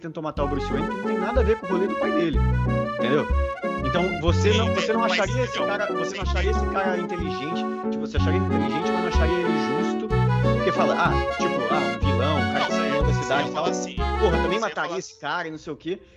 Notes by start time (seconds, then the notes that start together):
0.37 F#1 F#4
0.57 G#4
0.70 A3 C#4 F#4 G#4 A4
0.75 G#4
0.79 A4
0.88 B4
1.03 A3 C#4 F#4 G#4 A4
1.19 G#4
1.35 D2 A4
1.63 C#5
1.69 A3 D4 E4 F#4 B4
1.88 C#5
2.02 A3 D4 E4 F#4 D5
2.33 B1 A4
2.52 B4
2.65 A3 B3 D4 F#4 C#5
2.84 D5
2.99 A3 B3 D4 F#4 C#5
3.17 B4
3.29 C#2 C#5
3.55 F5 F#5
3.62 F3 G#3 C#4 F4 C#5 F5
3.78 B1
3.83 D5
3.94 C#2 F3 G#3 C#4 F4 F5
4.11 F2
4.27 F#2 A4
4.47 B4
4.61 F#3 A3 C#4 F#4
4.65 C#5
4.80 C#5 D5
4.89 D5
4.94 F#3 A3 C#4 F#4 C#5
5.25 B1 B4
5.46 C#5
5.58 F#3 B3 D4 F#4 D5
5.78 E5
5.88 F#3 B3 D4 F#4
5.94 D5
6.22 C#2 F4
6.44 F#4
6.55 G#3 C#4 F4 G#4
6.75 G#4
6.85 G#3 C#4 F4 G#4
6.92 A4
7.08 G#4
7.19 F#2
7.23 F#4
7.51 A3 C#4 F#4 A4
7.83 A3 C#4 F#4 A4
8.17 F#2 C#4 F#4
8.49 A3 C#4 F#4 G#4
8.59 E4 G#4
8.68 E4 G#4
8.80 A3 C#4 F#4 G#4 A4
9.12 D2 F#4 B4
9.44 A3 D4 E4 F#4 A4
9.77 A3 D4 E4 F#4
10.09 B1 F#4 A4
10.28 G#4 B4
10.42 A3 B3 D4 F#4 A4 C#5
10.57 B4 D5
10.74 A3 B3 D4 F#4 A4 C#5
10.91 G#4 B4
11.05 C#2 G#4
11.10 C#5
11.30 C#5 F5
11.39 F3 G#3 C#4 F4 G#4 C#5
11.57 B4 D5
11.70 F3 G#3 C#4 F4 C#5 F5
12.02 F#2 A4 C#5
12.21 C#5 E5
12.36 F#3 A3 C#4 F#4 C#5 F#5
12.54 D5 F#5
12.68 F#3 A3 C#4 F#4 C#5 E5
12.90 A4 C#5
13.00 B1 F#4 B4
13.33 F#3 B3 D4 F#4
13.66 F#3 B3 D4 F#4
13.97 C#2 F4 G#4
14.14 F#4 A4
14.31 F3 G#3 C#4 F4 G#4 B4
14.47 A4 C#5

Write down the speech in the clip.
tentou matar o Bruce Wayne, que não tem nada a ver com o rolê do pai dele. Entendeu? Então, você não, você não acharia esse cara, você não acharia esse cara inteligente, tipo, você acharia ele inteligente, mas não acharia ele justo porque fala, ah, tipo, ah, um vilão, o cara não, que comanda a cidade e tal. Assim, porra, também mataria esse cara e não sei o quê.